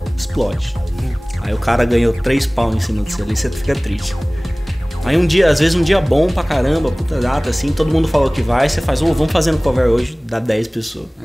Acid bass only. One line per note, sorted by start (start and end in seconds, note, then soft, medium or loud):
0.00 0.20 F2 medium
0.18 0.24 D#2 medium
0.29 0.36 F2 loud
0.52 0.59 F2 medium
0.64 0.68 A#2 loud
0.75 1.00 F2 medium
0.98 1.05 D#2 medium
1.10 1.16 F2 loud
1.33 1.40 F2 loud
1.45 1.49 A#2 loud
1.56 1.81 F2 medium
1.79 1.86 D#2 medium
1.91 1.97 F2 loud
2.14 2.20 F2 loud
2.26 2.29 A#2 loud
2.37 2.43 F2 medium
2.60 2.64 F3 medium
2.72 2.81 G2 medium
2.83 2.87 C3 medium
2.95 2.99 G#2 loud
3.06 3.16 F3 loud
3.18 3.24 F2 medium
3.29 3.54 F2 medium
3.52 3.59 D#2 medium
3.64 3.70 F2 loud
3.87 3.93 F2 loud
3.99 4.05 F2 medium
4.10 4.35 F2 medium
4.33 4.40 D#2 medium
4.45 4.51 F2 loud
4.68 4.74 F2 medium
4.80 4.86 F2 medium
4.91 5.15 F2 medium
5.14 5.20 D#2 medium
5.26 5.32 F2 loud
5.49 5.55 F2 loud
5.60 5.67 F2 medium
5.72 5.97 F2 medium
5.95 6.01 D#2 medium
6.06 6.13 F2 loud
6.29 6.36 F2 loud
6.41 6.47 F2 medium
6.52 6.77 F2 medium
6.75 6.82 D#2 medium
6.87 6.93 F2 loud
7.10 7.17 F2 loud
7.22 7.28 F2 medium
7.33 7.58 F2 medium
7.56 7.63 D#2 medium
7.68 7.74 F2 loud
7.91 7.97 F2 loud
8.03 8.09 F2 medium
8.14 8.39 F2 medium
8.37 8.44 D#2 medium
8.49 8.55 F2 loud
8.72 8.78 F2 loud
8.83 8.90 F2 medium
8.95 9.20 F2 medium
9.18 9.24 D#2 medium
9.29 9.36 F2 loud
9.52 9.59 F2 loud
9.64 9.70 F2 medium
9.75 9.82 F2 medium
9.98 10.02 F2 medium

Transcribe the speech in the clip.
explode. Aí o cara ganhou 3 pau em cima de você ali, você fica triste. Aí um dia, às vezes um dia bom pra caramba, puta data, assim, todo mundo falou que vai, você faz, ô, vamos fazer no cover hoje, dá 10 pessoas.